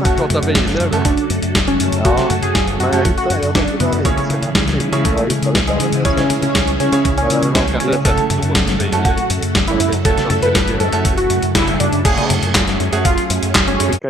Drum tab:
CC |----------------|----------------|----------------|----------------|
HH |xxxxxxxxxxxxxxxx|xxxxxxxxxxxxxxxx|xxxxxxxxxxxxxxxx|xxxxxxxxxxxxxxxx|
CP |----------------|----------------|----------------|----------------|
SD |----oo------o---|-o--o-------o---|----oo------o---|-o--o-------o---|
T1 |-oo-------------|-oo-----------o-|-oo-------------|-oo-----------o-|
BD |o---o---o---o---|o---o---o---o---|o---o---o---o---|o---o---o---o---|

CC |----------------|----------------|x---------------|
HH |xxxxxxxxxxxxxxxx|xxxxxxxxxxxxxxxx|xxxxxxxxxxxxxxxx|
CP |----------------|----------------|----x-------x---|
SD |----oo------o---|-o--o-------o---|----oo------o---|
T1 |-oo-------------|-oo-----------o-|-oo-------------|
BD |o---o---o---o---|o---o---o---o---|o---o---o---o---|